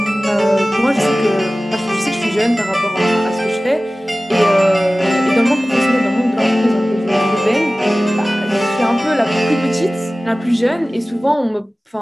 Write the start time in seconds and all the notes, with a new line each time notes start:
Already playing: C#2 G3 A3
0.06 E5
0.23 C#5
0.39 A4
0.57 A4
0.72 G4
0.96 D2 F3
1.00 A3 D4
1.08 F4
1.23 G4
1.39 F4
1.72 F4
1.88 G4
2.06 F4
2.22 E4
2.39 F5
2.57 E5
2.74 D5
2.96 F2 F3
3.00 A3 C4
3.07 A5
3.39 G5
4.08 F5
4.31 A#2 F3
4.35 A#3 D4
4.42 D5
4.59 E5
4.75 F5
4.99 C3 G3
5.04 C4
5.10 E5
5.29 D5
5.46 C5
5.70 C3 G3
5.74 C4
5.82 E5
6.38 A2 F3
6.43 A3 C4
7.08 A#2 D3
7.13 G3 D4
7.20 D5
7.37 C5
7.53 A#4
7.78 B2 F3
7.83 G#3 D4
7.90 G#4
8.07 C5
8.25 B4
8.49 C3 G3
8.54 C4
8.60 A4
8.78 G4
8.98 E4
9.25 F2 F3
9.29 A3 C4
9.36 F4